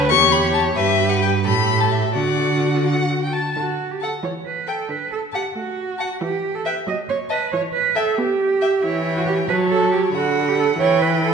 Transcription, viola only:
Already playing: B4
0.11 G4
0.76 G4
1.45 G4
2.16 F#4
3.56 D3
4.23 E3
4.89 D3
5.55 A3
6.21 E3
6.87 F#3
7.53 E3
8.18 B3
8.83 E3
9.48 F#3
10.14 D3
10.78 E3

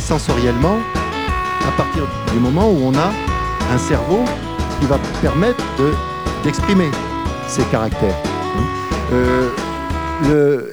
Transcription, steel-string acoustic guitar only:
Already playing: A2
0.29 E3 A3 C#4 E4
0.46 C#4 E4
0.63 E2
0.96 E3 A3 C#4 E4
1.12 C#4 E4
1.29 A2
1.62 E3 A3 C#4 E4
1.78 C#4 E4
1.95 E2
2.28 E3 A3 C#4 E4
2.62 A2
2.93 E3 A3 C#4 E4
3.10 C#4 E4
3.27 E2
3.61 E3 A3 C#4 E4
3.77 C#4 E4
3.94 E2
4.28 D3 G#3 B3 E4
4.43 B3 E4
4.60 B2
4.93 D3 G#3 B3 E4
5.10 B3 E4
5.27 A2
5.60 E3 A3 C#4 E4
5.76 C#4 E4
5.94 E2
6.26 E3 A3 C#4 E4
6.43 C#4 E4
6.60 A2
6.93 E3 A3 C#4 E4
7.08 C#4 E4
7.25 B2
7.59 C#3
7.92 D3
8.24 D3 A3 D4 F#4
8.41 D4 F#4
8.58 C#3
8.92 G2
9.25 A2
9.56 E3 A3 C#4 E4
9.74 C#4 E4
9.90 E2
10.23 E3 A3 C#4 E4

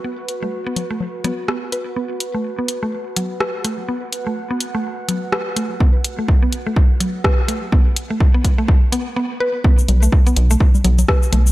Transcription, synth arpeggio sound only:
0.04 B3
0.43 A3
0.67 B3
0.91 A3
1.24 B3
1.48 B3
1.72 B4
1.96 B3
2.35 A3
2.59 B3
2.83 A3
3.16 F#3
3.40 B4
3.64 A3
3.88 B3
4.27 A3
4.51 B3
4.75 A3
5.08 F#3
5.32 B4
5.56 A3
5.80 B3
6.19 A3
6.43 B3
6.67 A3
7.00 F#3
7.24 B4
7.48 A3
7.72 B3
8.11 A3
8.35 B3
8.58 A3
8.92 B3
9.16 B3
9.40 B4
9.64 B3
10.03 A3
10.27 B3
10.51 A3
10.85 F#3
11.09 B4
11.33 A3

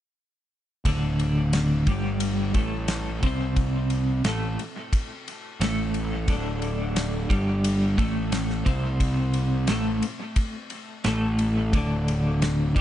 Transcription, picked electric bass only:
0.85 D1
1.87 G1
2.54 A1
3.23 C2
4.24 A1
5.60 A1
6.28 D1
7.29 G1
7.98 A1
8.66 C2
9.69 A1
11.05 A1
11.73 D1
12.76 G1

